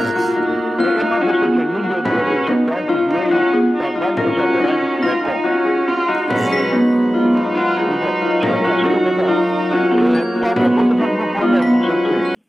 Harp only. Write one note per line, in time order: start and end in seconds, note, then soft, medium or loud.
0.00 0.36 D#4 medium
0.00 0.21 F4 medium
0.00 1.41 G#4 medium
0.00 2.11 A#4 medium
0.15 0.84 F#4 medium
0.36 2.47 D#4 medium
0.78 1.27 F4 medium
1.21 1.83 F#4 medium
1.42 2.26 G#4 medium
1.83 2.95 F#4 medium
2.05 4.10 B4 medium
2.26 3.53 G#4 medium
2.47 4.59 D#4 medium
2.89 3.37 F4 medium
3.31 4.01 F#4 medium
3.53 5.65 G#4 medium
3.95 4.45 F4 medium
4.17 6.29 A#4 medium
4.39 5.08 F#4 medium
4.59 6.72 D#4 medium
5.02 5.50 F4 medium
5.44 6.08 F#4 medium
5.65 6.51 G#4 medium
6.08 7.20 F#4 medium
6.30 8.34 B4 medium
6.51 7.78 G#4 medium
6.72 8.86 D#4 medium
7.14 7.63 F4 medium
7.57 8.27 F#4 medium
7.78 9.92 G#4 medium
8.21 8.70 F4 medium
8.43 10.55 A#4 medium
8.64 9.34 F#4 medium
8.86 10.97 D#4 medium
9.28 9.77 F4 medium
9.71 10.35 F#4 medium
9.92 10.76 G#4 medium
10.35 11.47 F#4 medium
10.56 12.35 B4 medium
10.77 12.04 G#4 medium
10.98 12.35 D#4 medium
11.41 11.89 F4 medium
11.83 12.35 F#4 medium
12.05 12.35 G#4 medium